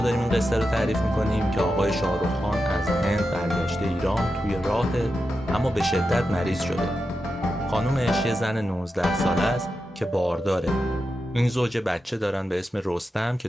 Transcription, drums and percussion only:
0.11 pandeiro medium
0.30 pandeiro medium
0.47 pandeiro soft
0.61 pandeiro medium
0.76 pandeiro medium
0.94 pandeiro medium
1.11 pandeiro soft
1.26 pandeiro medium
1.41 pandeiro medium
1.59 pandeiro medium
1.77 pandeiro soft
1.90 pandeiro medium
2.05 pandeiro medium
2.24 pandeiro medium
2.41 pandeiro soft
2.55 pandeiro medium
2.70 pandeiro medium
2.88 pandeiro medium
3.05 pandeiro soft
3.19 pandeiro medium
3.35 pandeiro medium
3.53 pandeiro medium
3.70 pandeiro soft
3.84 pandeiro medium
3.99 pandeiro medium
4.18 pandeiro medium
4.36 pandeiro soft
4.49 pandeiro medium
4.65 pandeiro medium
4.83 pandeiro medium
5.00 pandeiro soft
5.14 pandeiro medium
5.29 pandeiro medium
5.48 pandeiro medium
5.66 pandeiro soft
5.80 pandeiro soft
5.95 pandeiro medium
6.13 pandeiro medium
6.31 pandeiro soft
6.45 pandeiro medium
6.60 pandeiro medium
6.78 pandeiro medium
6.96 pandeiro soft
7.09 pandeiro medium
7.25 pandeiro medium
7.43 pandeiro medium
7.61 pandeiro soft
7.75 pandeiro medium
7.89 pandeiro medium
8.07 pandeiro loud
9.04 pandeiro loud
9.19 pandeiro medium
9.37 pandeiro medium
10.68 pandeiro loud

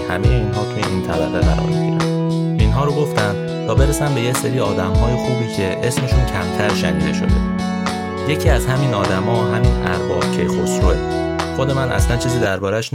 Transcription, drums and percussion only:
0.24 kick loud
0.24 tambourine soft
0.55 tambourine medium
0.83 clap loud
0.83 tambourine loud
1.13 tambourine medium
1.13 tambourine soft
1.42 kick loud
1.42 tambourine soft
1.72 tambourine medium
2.01 clap loud
2.01 tambourine medium
2.30 tambourine medium
2.60 kick loud
2.60 tambourine medium
2.89 tambourine medium
3.18 clap loud
3.18 tambourine loud
3.48 tambourine soft
3.48 tambourine medium
3.77 kick loud
4.06 tambourine medium
4.35 clap loud
4.35 tambourine medium
4.65 tambourine soft
4.65 tambourine medium
4.94 kick loud
4.94 tambourine medium
5.24 tambourine soft
5.53 tambourine loud
5.83 tambourine soft
5.97 snare medium
6.11 kick loud
6.11 tambourine soft
6.41 tambourine medium
6.70 clap loud
6.70 tambourine medium
6.99 tambourine medium
6.99 tambourine soft
7.29 kick loud
7.29 tambourine medium
7.59 tambourine medium
7.87 clap loud
7.87 tambourine medium
8.17 tambourine medium
8.17 tambourine soft
8.46 kick loud
8.76 tambourine medium
9.04 clap loud
9.04 tambourine medium
9.34 tambourine medium
9.64 kick loud
9.64 tambourine medium
9.93 tambourine medium
10.22 clap loud
10.22 tambourine loud
10.52 tambourine medium
10.81 kick loud
10.81 tambourine soft
11.11 tambourine medium
11.40 clap loud
11.40 tambourine medium
11.69 tambourine medium
11.99 kick loud
11.99 tambourine medium
12.28 tambourine medium

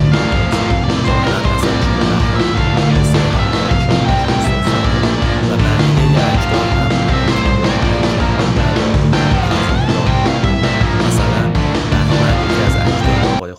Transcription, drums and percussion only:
0.13 snare loud
0.32 kick loud
0.32 open hi-hat medium
0.53 snare loud
0.70 kick loud
0.70 open hi-hat medium
0.90 snare medium
1.07 kick loud
1.07 open hi-hat medium
1.27 snare loud
1.43 kick loud
1.43 open hi-hat medium
1.63 snare loud
1.81 kick loud
1.81 open hi-hat medium
2.01 snare loud
2.20 kick loud
2.20 open hi-hat medium
2.40 snare loud
2.57 kick loud
2.57 open hi-hat medium
2.77 snare loud
2.95 kick loud
2.95 open hi-hat medium
3.14 snare loud
3.33 kick loud
3.33 open hi-hat medium
3.53 snare loud
3.71 kick loud
3.71 open hi-hat medium
3.91 snare loud
4.09 kick loud
4.09 open hi-hat medium
4.28 snare loud
4.47 kick loud
4.47 open hi-hat medium
4.67 snare loud
4.84 kick loud
4.84 open hi-hat medium
5.03 snare loud
5.22 kick loud
5.22 open hi-hat medium
5.42 snare medium
5.59 kick loud
5.59 open hi-hat medium
5.79 snare loud
5.97 kick loud
5.97 open hi-hat medium
6.17 snare loud
6.35 kick loud
6.35 open hi-hat medium
6.54 snare loud
6.72 kick loud
6.72 open hi-hat medium
6.90 snare loud
7.08 kick loud
7.08 open hi-hat soft
7.28 snare loud
7.46 kick loud
7.46 open hi-hat soft
7.64 snare loud
7.82 kick loud
7.82 open hi-hat medium
8.03 snare loud
8.20 kick loud
8.20 open hi-hat medium
8.39 snare medium
8.56 kick loud
8.56 open hi-hat medium
8.76 snare loud
8.94 kick loud
8.94 open hi-hat medium
9.13 snare loud
9.31 kick loud
9.31 open hi-hat medium
9.51 snare loud
9.69 kick loud
9.69 open hi-hat medium
9.89 snare medium
10.07 kick loud
10.07 open hi-hat medium
10.26 snare loud
10.44 kick loud
10.44 open hi-hat medium
10.63 snare loud
10.81 kick loud
10.81 open hi-hat medium
11.00 snare loud
11.18 kick loud
11.18 snare medium
11.37 floor tom medium
11.55 kick loud
11.55 open hi-hat medium
11.75 snare loud
11.92 kick loud
11.92 open hi-hat medium
12.12 snare loud
12.29 kick loud
12.29 open hi-hat medium
12.50 snare loud
12.67 kick loud
12.67 open hi-hat medium
12.87 snare medium
13.04 kick loud
13.04 open hi-hat medium
13.23 snare loud

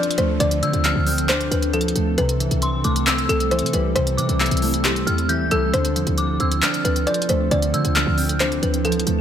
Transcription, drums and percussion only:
0.03 closed hi-hat medium
0.11 closed hi-hat medium
0.18 closed hi-hat medium
0.40 closed hi-hat medium
0.51 closed hi-hat medium
0.63 closed hi-hat medium
0.73 closed hi-hat medium
0.84 clap loud
0.84 closed hi-hat medium
1.07 open hi-hat medium
1.18 closed hi-hat medium
1.29 clap loud
1.29 closed hi-hat medium
1.41 closed hi-hat medium
1.52 closed hi-hat medium
1.63 closed hi-hat medium
1.73 closed hi-hat medium
1.81 closed hi-hat medium
1.88 closed hi-hat medium
1.96 closed hi-hat medium
2.18 closed hi-hat medium
2.29 closed hi-hat medium
2.40 closed hi-hat medium
2.51 closed hi-hat medium
2.62 closed hi-hat medium
2.84 closed hi-hat medium
2.96 closed hi-hat medium
3.07 clap loud
3.07 closed hi-hat medium
3.18 closed hi-hat medium
3.29 closed hi-hat medium
3.40 closed hi-hat medium
3.51 closed hi-hat medium
3.59 closed hi-hat medium
3.66 closed hi-hat medium
3.73 closed hi-hat medium
3.96 closed hi-hat medium
4.07 closed hi-hat medium
4.18 closed hi-hat medium
4.29 closed hi-hat medium
4.40 clap loud
4.40 closed hi-hat medium
4.46 closed hi-hat medium
4.51 closed hi-hat medium
4.57 closed hi-hat medium
4.62 open hi-hat medium
4.74 closed hi-hat medium
4.85 clap loud
4.85 closed hi-hat medium
4.96 closed hi-hat medium
5.07 closed hi-hat medium
5.18 closed hi-hat medium
5.29 closed hi-hat medium
5.51 closed hi-hat medium
5.74 closed hi-hat medium
5.85 closed hi-hat medium
5.96 closed hi-hat medium
6.07 closed hi-hat medium
6.18 closed hi-hat medium
6.40 closed hi-hat medium
6.52 closed hi-hat medium
6.62 clap loud
6.62 closed hi-hat medium
6.74 closed hi-hat medium
6.85 closed hi-hat medium
6.96 closed hi-hat medium
7.07 closed hi-hat medium
7.14 closed hi-hat medium
7.22 closed hi-hat medium
7.29 closed hi-hat medium
7.51 closed hi-hat medium
7.62 closed hi-hat medium
7.74 closed hi-hat medium
7.85 closed hi-hat medium
7.95 clap loud
7.95 closed hi-hat medium
8.18 open hi-hat medium
8.29 closed hi-hat medium
8.40 clap loud
8.40 closed hi-hat medium
8.52 closed hi-hat medium
8.63 closed hi-hat medium
8.74 closed hi-hat medium
8.85 closed hi-hat medium
8.92 closed hi-hat medium
9.00 closed hi-hat medium
9.07 closed hi-hat medium

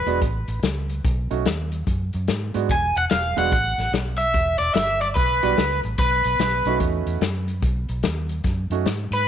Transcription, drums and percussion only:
0.07 closed hi-hat medium
0.22 kick loud
0.22 closed hi-hat medium
0.48 closed hi-hat medium
0.63 snare loud
0.63 closed hi-hat medium
0.90 closed hi-hat medium
1.04 kick loud
1.04 closed hi-hat medium
1.31 closed hi-hat soft
1.46 snare loud
1.46 closed hi-hat medium
1.72 closed hi-hat medium
1.87 kick loud
1.87 closed hi-hat medium
2.13 closed hi-hat medium
2.28 snare loud
2.28 closed hi-hat medium
2.54 closed hi-hat medium
2.69 kick loud
2.69 closed hi-hat medium
2.95 closed hi-hat soft
3.10 snare loud
3.10 closed hi-hat medium
3.37 snare soft
3.37 closed hi-hat soft
3.52 kick loud
3.52 closed hi-hat medium
3.79 snare soft
3.79 closed hi-hat medium
3.93 snare medium
3.93 closed hi-hat medium
4.19 closed hi-hat medium
4.34 kick loud
4.34 closed hi-hat medium
4.60 closed hi-hat medium
4.75 snare loud
4.75 closed hi-hat medium
5.01 closed hi-hat medium
5.17 kick loud
5.17 closed hi-hat medium
5.43 closed hi-hat medium
5.57 snare loud
5.57 closed hi-hat medium
5.83 closed hi-hat soft
5.98 kick loud
5.98 closed hi-hat medium
6.24 closed hi-hat medium
6.39 snare loud
6.39 closed hi-hat medium
6.65 closed hi-hat medium
6.80 kick loud
6.80 closed hi-hat medium
7.07 closed hi-hat medium
7.21 snare loud
7.21 closed hi-hat medium
7.48 closed hi-hat medium
7.62 kick loud
7.62 closed hi-hat medium
7.89 closed hi-hat medium
8.03 snare loud
8.03 closed hi-hat medium
8.29 closed hi-hat medium
8.44 kick loud
8.44 snare soft
8.44 closed hi-hat medium
8.71 closed hi-hat medium
8.86 snare loud
8.86 closed hi-hat medium
9.12 closed hi-hat medium

